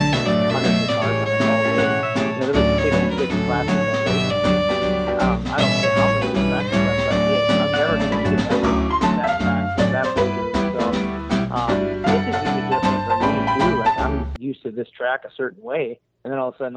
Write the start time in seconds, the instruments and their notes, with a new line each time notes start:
Already playing: upright bass B1, cello D3, fiddle A5
0.12 cello B2, honky-tonk piano A3 B3 D4 F#4 A4, fiddle E5, snare
0.25 upright bass F#1, cello A2, steel-string acoustic guitar B2 F#3 A3 D4 F#4, fiddle D5, brush sweep, snare
0.50 cello B2, honky-tonk piano A3 B3 D4 F#4 A4, fiddle E5
0.63 steel-string acoustic guitar B2 F#3 A3 D4 F#4, snare, hi-hat pedal
0.89 cello A2, fiddle D5, snare
1.01 upright bass A1, cello A2, steel-string acoustic guitar C#3 E3 A3 C#4 G4, fiddle C#5, brush sweep, snare
1.26 cello A2, fiddle C#5
1.40 steel-string acoustic guitar C#3 E3 A3 C#4 G4, snare, hi-hat pedal
1.64 honky-tonk piano A3 C#4 E4 G4 A4
1.77 upright bass E1, steel-string acoustic guitar C#3 E3 A3 C#4 G4, pedal steel guitar F#5, brush sweep, snare
2.03 pedal steel guitar E5
2.15 steel-string acoustic guitar C#3 E3 A3 C#4 G4, pedal steel guitar A5, snare, hi-hat pedal
2.41 snare
2.53 upright bass D2, cello A2, steel-string acoustic guitar D3 F#3 A3 C#4 F#4, honky-tonk piano A3 C#4 D4 F#4 A4, fiddle D5, brush sweep, snare
2.78 cello A2, fiddle C#5, snare
2.91 steel-string acoustic guitar D3 F#3 A3 C#4 F#4, honky-tonk piano A3 C#4 D4 F#4 B4, snare, hi-hat pedal
3.11 cello F#2, fiddle A#4
3.16 cello F#2, fiddle B4, snare
3.30 upright bass A1, cello D2, steel-string acoustic guitar D3 F#3 A3 C#4 F#4, fiddle A4, brush sweep, snare
3.67 cello A2, steel-string acoustic guitar D3 F#3 A3 C#4 F#4, fiddle C#5, snare, hi-hat pedal
3.93 snare
4.05 upright bass G1, cello B2, steel-string acoustic guitar D3 F#3 B3 D4 G4, fiddle E5, brush sweep, snare
4.31 cello G2, fiddle D5
4.43 upright bass D2, steel-string acoustic guitar D3 F#3 B3 D4 G4, snare, hi-hat pedal
4.68 honky-tonk piano G3 B3 D4 F#4 G4, snare
4.81 upright bass C#2, steel-string acoustic guitar D3 F#3 B3 D4 G4, brush sweep, snare
5.06 honky-tonk piano G3 B3 D4 F#4 G4
5.19 upright bass B1, steel-string acoustic guitar D3 F#3 B3 D4 G4, snare, hi-hat pedal
5.45 snare
5.57 upright bass A1, cello B2, steel-string acoustic guitar E3 G3 C#4 E4 A4, fiddle E5, brush sweep, snare
5.82 cello A2, fiddle C#5
5.95 upright bass A1, steel-string acoustic guitar E3 G3 C#4 E4 A4, snare, hi-hat pedal
6.21 cello G2, honky-tonk piano A3 B3 C#4 F#4 G4, fiddle B4, snare
6.34 upright bass B1, cello G2, steel-string acoustic guitar E3 G3 C#4 E4 A4, fiddle B4, brush sweep, snare
6.59 cello A2, fiddle C#5
6.72 upright bass C#2, steel-string acoustic guitar E3 G3 C#4 E4 A4, snare, hi-hat pedal
6.97 snare
7.10 upright bass D2, cello A2, steel-string acoustic guitar D3 F#3 A3 C#4 F#4, fiddle D5, brush sweep, snare
7.48 steel-string acoustic guitar D3 F#3 A3 C#4 F#4, snare, hi-hat pedal
7.74 pedal steel guitar F#5, snare
7.86 upright bass A1, steel-string acoustic guitar D3 F#3 A3 C#4 F#4, pedal steel guitar A5
7.99 snare
8.11 honky-tonk piano A3 C#4 D4 F#4 A4, pedal steel guitar B5, high tom
8.24 steel-string acoustic guitar D3 F#3 A3 C#4 F#4, pedal steel guitar A5, floor tom, hi-hat pedal
8.38 snare
8.49 honky-tonk piano A3 C#4 D4 F#4 B4, snare
8.62 upright bass D2, steel-string acoustic guitar D3 F#3 A3 C#4 F#4, honky-tonk piano F#3 C#4 E4 D6, brush sweep, kick, snare, crash
8.90 honky-tonk piano C6
9.01 upright bass E2, steel-string acoustic guitar D3 F#3 A3 C#4 F#4, honky-tonk piano A5, snare, hi-hat pedal
9.24 honky-tonk piano E5, snare
9.28 honky-tonk piano F5
9.39 upright bass F#2, steel-string acoustic guitar D3 F#3 A3 C#4 F#4, brush sweep, snare
9.77 upright bass A2, steel-string acoustic guitar D3 F#3 A3 C#4 F#4, honky-tonk piano D5, snare, hi-hat pedal
10.03 honky-tonk piano C5, muted upright bass stroke, snare
10.16 upright bass G2, steel-string acoustic guitar G3 B3 E4 G4, honky-tonk piano B4, brush sweep, snare
10.41 muted upright bass stroke
10.53 upright bass E2, steel-string acoustic guitar G3 B3 E4 G4, snare, hi-hat pedal
10.78 honky-tonk piano A3 B3 E4, snare
10.92 upright bass D2, steel-string acoustic guitar G3 B3 E4 G4, brush sweep, snare
11.29 upright bass B1, steel-string acoustic guitar G3 B3 E4 G4, snare, hi-hat pedal
11.56 snare
11.68 upright bass G1, honky-tonk piano G3 D4 F#4, steel-string acoustic guitar G3 D4 E4 B4, brush sweep, snare
12.04 upright bass F#1, steel-string acoustic guitar G3 D4 E4 B4, honky-tonk piano A4 F5, snare, hi-hat pedal
12.08 honky-tonk piano F#5
12.32 honky-tonk piano A4 F#5, snare
12.44 upright bass E1, steel-string acoustic guitar G3 D4 E4 B4, honky-tonk piano A4 F#5, brush sweep, snare
12.71 honky-tonk piano C5 A5
12.82 upright bass G1, steel-string acoustic guitar G3 D4 E4 B4, honky-tonk piano C5 A5, snare, hi-hat pedal
13.09 honky-tonk piano C5 A5
13.20 upright bass A1, steel-string acoustic guitar C#3 E3 A3 C#4 G4, honky-tonk piano G3 B3 C#4 G5 B5, brush sweep, snare
13.47 honky-tonk piano G5 B5
13.59 upright bass B1, steel-string acoustic guitar C#3 E3 A3 C#4 G4, honky-tonk piano G5 B5, snare, hi-hat pedal
13.84 honky-tonk piano A5, muted upright bass stroke, snare
13.97 upright bass C#2, steel-string acoustic guitar C#3 E3 A3 C#4 G4, brush sweep, snare